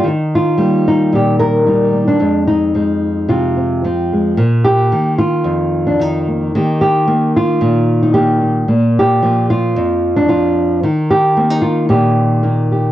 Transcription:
0.04 2.16 D#3 medium
0.04 0.86 D#4 medium
0.35 1.14 F4 medium
0.57 1.65 G3 medium
0.57 1.91 A#3 soft
0.88 1.67 D#4 medium
1.12 2.17 A#2 medium
1.12 1.39 G4 medium
1.39 2.20 A#4 loud
1.66 2.17 G3 medium
1.66 2.07 D#4 medium
1.92 2.16 A#3 soft
2.07 2.47 D4 medium
2.19 4.37 F2 medium
2.19 2.74 G#3 soft
2.47 3.57 D#4 medium
2.75 3.83 F3 soft
2.75 4.11 G#3 soft
3.29 3.83 C3 medium
3.29 4.38 F4 medium
3.57 3.84 C4 soft
3.85 4.35 F3 soft
3.85 4.38 C4 soft
4.13 4.38 G#3 soft
4.37 4.91 A#2 medium
4.37 6.28 A#3 soft
4.64 5.18 G4 loud
4.92 5.98 D#3 medium
5.18 6.40 F4 loud
5.44 6.53 F2 medium
5.87 6.01 D4 medium
5.99 6.53 D#3 soft
5.99 6.54 D#4 medium
6.28 6.55 A#3 soft
6.55 8.69 D#3 medium
6.55 7.07 A#3 soft
6.55 7.07 D#4 medium
6.55 6.80 G4 medium
6.81 7.34 G4 loud
7.08 8.13 A#3 medium
7.08 8.02 D#4 soft
7.36 8.13 F4 loud
7.61 8.67 A#2 medium
8.03 8.41 D#4 medium
8.14 8.68 A#3 medium
8.14 8.68 G4 medium
8.42 8.65 D#4 soft
8.68 9.75 A#2 medium
8.68 9.23 A#3 medium
8.99 9.50 G4 medium
9.22 10.27 F3 medium
9.22 11.36 A#3 soft
9.50 10.28 F4 loud
9.76 10.83 F2 medium
10.16 10.83 D4 medium
10.29 10.79 F3 medium
10.29 10.83 F4 medium
10.83 12.92 D#3 medium
10.83 11.37 D#4 medium
11.11 11.61 G4 loud
11.37 12.42 A#3 medium
11.37 11.50 C4 soft
11.50 12.43 D#4 soft
11.62 11.89 F4 medium
11.89 12.92 A#2 medium
11.89 12.71 G4 medium
12.43 12.92 A#3 medium
12.43 12.92 D#4 soft
12.72 12.92 G4 soft

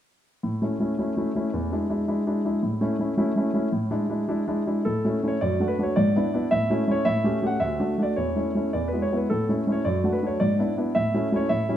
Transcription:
0.43 0.61 A2 soft
0.62 0.75 A3 soft
0.62 0.76 C#4 soft
0.62 0.76 E4 soft
0.80 0.93 A3 soft
0.80 0.94 C#4 soft
0.80 0.94 E4 soft
0.99 1.12 A3 soft
0.99 1.12 C#4 soft
0.99 1.12 E4 soft
1.17 1.30 A3 soft
1.17 1.31 C#4 soft
1.17 1.31 E4 soft
1.36 1.49 A3 soft
1.36 1.49 C#4 soft
1.36 1.49 E4 soft
1.53 1.72 E2 soft
1.72 1.85 G#3 soft
1.72 1.86 D4 soft
1.72 1.86 E4 soft
1.90 2.03 G#3 soft
1.90 2.03 D4 soft
1.90 2.04 E4 soft
2.08 2.22 G#3 soft
2.08 2.22 D4 soft
2.08 2.22 E4 soft
2.27 2.40 G#3 soft
2.27 2.40 D4 soft
2.27 2.41 E4 soft
2.45 2.58 G#3 soft
2.45 2.59 D4 soft
2.45 2.59 E4 soft
2.63 2.81 A2 soft
2.81 2.95 A3 soft
2.81 2.95 C#4 soft
2.81 2.95 E4 soft
2.99 3.13 A3 soft
2.99 3.13 C#4 soft
2.99 3.13 E4 soft
3.17 3.31 A3 soft
3.17 3.31 C#4 soft
3.17 3.31 E4 soft
3.36 3.49 A3 soft
3.36 3.49 C#4 soft
3.36 3.50 E4 soft
3.54 3.67 A3 soft
3.54 3.67 C#4 soft
3.54 3.68 E4 soft
3.72 3.90 A2 soft
3.91 4.04 G#3 soft
3.91 4.04 D4 soft
3.91 4.05 E4 soft
4.09 4.23 G#3 soft
4.09 4.23 D4 soft
4.09 4.24 E4 soft
4.28 4.42 G#3 soft
4.28 4.42 D4 soft
4.28 4.43 E4 soft
4.48 4.61 G#3 soft
4.48 4.61 D4 soft
4.48 4.62 E4 soft
4.67 4.80 G#3 soft
4.67 4.81 D4 soft
4.67 4.81 E4 soft
4.85 5.04 A2 soft
4.85 5.27 A4 medium
5.05 5.18 A3 soft
5.05 5.18 C#4 soft
5.05 5.18 E4 soft
5.23 5.36 A3 soft
5.23 5.37 C#4 soft
5.23 5.37 E4 soft
5.28 5.41 C#5 soft
5.41 5.60 F#2 soft
5.41 5.66 D5 medium
5.60 5.73 A3 soft
5.60 5.74 D4 soft
5.60 5.74 F#4 soft
5.68 5.82 B4 soft
5.79 5.92 A3 soft
5.79 5.92 D4 soft
5.79 5.92 F#4 soft
5.83 5.97 C#5 soft
5.96 6.15 G#2 soft
5.96 6.47 D5 medium
6.16 6.29 B3 soft
6.16 6.29 D4 soft
6.16 6.29 E4 soft
6.34 6.47 B3 soft
6.34 6.47 D4 soft
6.34 6.47 E4 soft
6.51 6.69 A2 soft
6.51 6.92 E5 medium
6.70 6.83 A3 soft
6.70 6.83 C#4 soft
6.70 6.83 E4 soft
6.88 7.01 A3 soft
6.88 7.01 C#4 soft
6.88 7.01 E4 soft
6.88 7.05 C#5 medium
7.05 7.23 A2 soft
7.05 7.43 E5 medium
7.24 7.37 A3 soft
7.24 7.38 C#4 soft
7.24 7.38 G4 soft
7.42 7.56 A3 soft
7.42 7.56 C#4 soft
7.42 7.56 G4 soft
7.47 7.61 F#5 medium
7.60 7.79 D2 soft
7.60 8.03 E5 medium
7.80 7.93 A3 soft
7.80 7.93 D4 soft
7.80 7.94 F#4 soft
7.98 8.12 A3 soft
7.98 8.12 D4 soft
7.98 8.13 F#4 soft
8.03 8.17 D5 soft
8.16 8.36 E2 soft
8.16 8.74 C#5 soft
8.36 8.50 A3 soft
8.36 8.50 C#4 soft
8.36 8.50 E4 soft
8.55 8.69 A3 soft
8.55 8.69 C#4 soft
8.55 8.69 E4 soft
8.73 8.92 E2 soft
8.73 8.88 D5 soft
8.88 9.02 B4 soft
8.93 9.07 G#3 soft
8.93 9.07 B3 soft
8.93 9.07 E4 soft
9.02 9.16 C#5 soft
9.12 9.25 G#3 soft
9.12 9.26 B3 soft
9.12 9.26 E4 soft
9.16 9.31 B4 soft
9.30 9.49 A2 soft
9.30 9.55 A4 medium
9.49 9.63 A3 soft
9.49 9.63 C#4 soft
9.49 9.63 E4 soft
9.67 9.81 A3 soft
9.67 9.81 C#4 soft
9.67 9.81 E4 soft
9.72 9.86 C#5 soft
9.85 10.04 F#2 soft
9.85 10.10 D5 medium
10.04 10.17 A3 soft
10.04 10.18 D4 soft
10.04 10.18 F#4 soft
10.13 10.27 B4 soft
10.23 10.36 A3 soft
10.23 10.36 D4 soft
10.23 10.37 F#4 soft
10.23 10.41 C#5 soft
10.40 10.59 G#2 soft
10.40 10.73 D5 medium
10.59 10.72 B3 soft
10.59 10.72 D4 soft
10.59 10.73 E4 soft
10.77 10.91 B3 soft
10.77 10.91 D4 soft
10.77 10.91 E4 soft
10.95 11.13 A2 soft
10.95 11.36 E5 medium
11.14 11.27 A3 soft
11.14 11.27 C#4 soft
11.14 11.28 E4 soft
11.32 11.45 A3 soft
11.32 11.46 C#4 soft
11.32 11.46 E4 soft
11.32 11.50 C#5 medium
11.49 11.68 A2 soft
11.49 11.74 E5 medium
11.69 11.76 G3 soft
11.69 11.76 C#4 soft
11.69 11.76 E4 soft

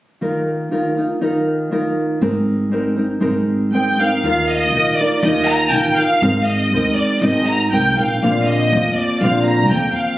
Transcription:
0.21 0.71 D#3 soft
0.21 0.71 D#4 medium
0.21 0.70 F4 medium
0.21 0.72 A#4 soft
0.71 0.97 D#3 soft
0.71 0.97 D#4 soft
0.71 0.96 F4 soft
0.71 0.95 A#4 soft
0.96 1.20 D#4 soft
0.96 1.21 F4 soft
0.96 1.21 A#4 soft
1.21 1.71 D#3 medium
1.21 1.72 D#4 medium
1.21 1.71 F4 medium
1.21 1.72 A#4 medium
1.71 2.21 D#3 soft
1.71 2.21 D#4 medium
1.71 2.21 F4 medium
1.71 2.22 A#4 medium
2.21 3.20 G#1 medium
2.21 2.70 G#3 medium
2.21 2.71 C4 medium
2.21 2.71 D#4 medium
2.21 2.72 A#4 medium
2.71 2.97 G#3 soft
2.71 2.96 C4 soft
2.71 2.97 D#4 medium
2.71 2.95 A#4 medium
2.96 3.20 C4 soft
2.96 3.20 D#4 soft
2.96 3.21 A#4 soft
3.20 4.22 G#1 medium
3.20 3.72 G#3 medium
3.20 3.73 C4 medium
3.20 3.74 D#4 medium
3.20 3.74 A#4 medium
3.73 3.99 G#3 medium
3.73 3.99 C4 medium
3.73 3.99 D#4 medium
3.73 3.98 A#4 medium
3.73 3.97 G5 medium
3.99 4.25 C4 soft
3.99 4.24 D#4 soft
3.99 4.24 A#4 soft
3.99 4.50 F5 medium
4.24 4.73 D#2 medium
4.24 4.73 D#3 medium
4.24 4.74 D#4 medium
4.24 4.74 F4 medium
4.24 4.76 A#4 medium
4.48 4.99 D#5 medium
4.73 4.90 A#1 medium
4.73 5.00 D#3 soft
4.73 5.00 D#4 soft
4.73 5.00 F4 medium
4.73 4.99 A#4 medium
4.97 5.24 F4 soft
4.97 5.25 A#4 soft
4.97 5.23 D5 medium
5.02 5.24 D#4 soft
5.22 5.73 D#2 medium
5.22 5.72 D#3 medium
5.22 5.73 D#4 medium
5.22 5.72 F4 medium
5.22 5.46 D#5 medium
5.26 5.74 A#4 medium
5.47 5.72 A#5 medium
5.70 5.90 A1 medium
5.70 5.98 D#3 soft
5.70 5.98 D#4 soft
5.70 5.97 F4 medium
5.70 5.97 G5 medium
5.74 5.96 A#4 medium
5.95 6.23 F4 soft
5.95 6.22 A#4 soft
5.95 6.46 F5 medium
6.00 6.22 D#4 soft
6.22 6.74 G#1 medium
6.22 6.72 G#3 medium
6.22 6.73 C4 medium
6.22 6.72 D#4 medium
6.22 6.74 A#4 medium
6.44 6.95 D#5 medium
6.72 6.89 D#2 medium
6.72 7.22 G#3 soft
6.72 7.23 C4 medium
6.72 7.22 D#4 medium
6.72 7.24 A#4 medium
6.93 7.20 D5 medium
7.20 7.71 G#1 medium
7.20 7.70 G#3 medium
7.20 7.72 C4 medium
7.20 7.71 D#4 medium
7.20 7.44 D#5 medium
7.25 7.72 A#4 medium
7.45 7.71 A#5 medium
7.71 7.95 C2 medium
7.71 7.97 G#3 soft
7.71 7.97 C4 soft
7.71 7.97 D#4 medium
7.71 7.96 A#4 medium
7.71 7.89 G5 medium
7.92 8.47 F5 medium
7.92 7.98 G5 medium
7.97 8.20 A#1 medium
7.97 8.23 C4 soft
7.97 8.23 D#4 soft
7.97 8.22 A#4 soft
8.22 8.74 A#1 medium
8.22 8.73 A#2 medium
8.22 8.73 D3 medium
8.22 8.72 F3 medium
8.22 8.73 A#3 medium
8.22 8.73 C4 medium
8.22 8.73 F4 medium
8.45 8.96 D#5 medium
8.72 8.89 F2 medium
8.72 9.22 F3 medium
8.72 9.22 A#3 soft
8.72 9.22 C4 medium
8.72 9.22 F4 medium
8.95 9.21 D5 medium
9.19 9.71 A#1 medium
9.19 9.71 A#2 medium
9.19 9.71 D3 medium
9.19 9.70 A#3 medium
9.19 9.71 F4 medium
9.19 9.44 F5 medium
9.23 9.69 F3 medium
9.23 9.70 C4 medium
9.45 9.68 A#5 medium
9.69 9.87 F2 medium
9.69 10.18 F3 soft
9.69 10.18 A#3 medium
9.69 10.18 C4 medium
9.69 10.18 F4 medium
9.69 9.95 G5 medium
9.94 10.18 F5 medium

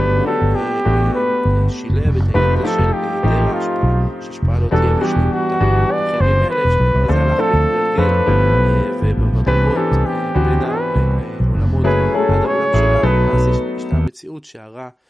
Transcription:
0.00 0.19 G1 medium
0.00 0.20 F#3 medium
0.00 0.20 A3 medium
0.00 0.20 B3 medium
0.00 0.21 D4 medium
0.00 0.21 G4 medium
0.00 0.25 B4 loud
0.26 0.73 A3 medium
0.26 0.74 B3 medium
0.26 0.74 D4 medium
0.26 0.73 F#4 medium
0.26 0.74 G4 medium
0.26 0.57 A4 medium
0.42 0.53 G1 medium
0.56 1.14 G4 medium
0.85 1.08 A1 medium
0.85 1.80 A3 medium
0.85 1.80 B3 medium
0.85 1.80 D4 medium
0.85 1.80 F#4 medium
0.85 1.81 G4 medium
1.14 1.70 B4 medium
1.45 1.67 G1 medium
1.90 2.01 F#1 medium
2.05 2.20 E1 medium
2.20 2.31 F#1 medium
2.34 2.57 F1 medium
2.34 2.58 F3 medium
2.34 2.58 A3 medium
2.34 2.58 C4 medium
2.34 2.58 D#4 medium
2.34 2.58 G4 medium
2.34 2.56 B4 loud
2.57 2.66 B4 medium
2.63 3.11 F3 medium
2.63 3.11 A3 medium
2.63 3.11 C4 medium
2.63 3.11 D#4 medium
2.63 3.12 G4 medium
2.63 2.95 A4 medium
2.79 2.90 F1 medium
2.93 3.54 G4 medium
3.23 3.46 A1 medium
3.23 4.18 F3 medium
3.23 4.18 A3 medium
3.23 4.18 C4 medium
3.23 4.18 D#4 medium
3.23 4.18 G4 medium
3.53 4.12 F4 medium
3.83 4.05 B1 medium
4.42 4.64 F1 medium
4.71 4.94 E1 medium
4.71 4.95 E3 medium
4.71 4.95 G3 medium
4.71 4.95 B3 medium
4.71 4.95 D4 medium
4.71 4.96 F#4 medium
4.71 5.04 A4 medium
5.00 5.48 E3 medium
5.00 5.48 G3 medium
5.00 5.48 B3 medium
5.00 5.48 D4 medium
5.00 5.48 F#4 medium
5.00 5.34 G4 medium
5.16 5.27 E1 medium
5.32 5.93 F#4 medium
5.60 5.83 G1 medium
5.60 6.55 E3 medium
5.60 6.55 G3 medium
5.60 6.55 B3 medium
5.60 6.55 D4 medium
5.60 6.55 F#4 medium
5.92 6.22 D5 medium
6.20 6.42 F#1 medium
6.20 6.50 C5 loud
6.50 7.12 B4 medium
6.65 6.76 E1 medium
6.80 6.91 B1 medium
6.94 7.05 C2 medium
7.08 7.31 D2 medium
7.08 7.32 F3 medium
7.08 7.32 A3 medium
7.08 7.33 C4 medium
7.08 7.33 D4 medium
7.08 7.33 A4 medium
7.08 7.42 C5 medium
7.38 7.86 F3 medium
7.38 7.86 A3 medium
7.38 7.86 C4 medium
7.38 7.86 D4 medium
7.38 7.86 A4 medium
7.38 8.00 A4 medium
7.53 7.65 D2 medium
7.98 8.20 F2 medium
7.98 8.25 F3 medium
7.98 8.25 A3 medium
7.98 8.28 C4 medium
7.98 8.28 D4 medium
7.98 8.28 A4 medium
7.98 9.17 B4 medium
8.26 8.57 G1 medium
8.26 9.22 F3 medium
8.26 9.22 A3 medium
8.26 9.22 B3 medium
8.26 9.23 E4 medium
8.26 9.23 G4 medium
8.57 8.79 B1 medium
9.02 9.13 G1 medium
9.17 9.28 A1 medium
9.32 9.43 B1 medium
9.46 9.69 C2 medium
9.46 9.70 E3 medium
9.46 9.70 B3 medium
9.46 9.70 C4 medium
9.46 9.70 D4 medium
9.46 9.71 G4 medium
9.46 9.78 B4 loud
9.75 10.23 E3 medium
9.75 10.23 B3 medium
9.75 10.23 C4 medium
9.75 10.23 D4 medium
9.75 10.24 G4 medium
9.75 10.07 A4 medium
9.91 10.02 C2 medium
10.06 10.67 G4 medium
10.35 10.58 D2 medium
10.35 11.30 E3 medium
10.35 11.30 B3 medium
10.35 11.30 C4 medium
10.35 11.30 D4 medium
10.35 11.30 F#4 medium
10.65 11.25 B4 medium
10.96 11.18 C2 medium
11.40 11.51 B1 medium
11.55 11.69 F#1 medium
11.69 11.84 E1 medium
11.84 12.06 F#1 medium
11.84 12.07 F#3 medium
11.84 12.08 A3 medium
11.84 12.08 C#4 medium
11.84 12.08 E4 medium
11.84 12.08 G#4 medium
11.84 12.17 B4 medium
12.13 12.61 F#3 medium
12.13 12.20 G#3 soft
12.13 12.61 C#4 medium
12.13 12.61 E4 medium
12.13 12.61 G#4 medium
12.13 12.47 A4 medium
12.20 12.64 A3 medium
12.29 12.40 F#1 medium
12.46 13.06 C#5 loud
12.73 12.96 A1 medium
12.73 13.01 F#3 medium
12.73 13.01 A3 medium
12.73 13.03 C#4 medium
12.73 13.03 E4 medium
12.73 13.03 G#4 medium
13.02 13.25 B1 medium
13.02 13.97 F#3 medium
13.02 13.97 A3 medium
13.02 13.98 B3 medium
13.02 13.98 D#4 medium
13.02 13.98 A4 medium
13.02 13.63 B4 medium
13.33 13.55 B1 medium
13.92 14.08 D#2 medium

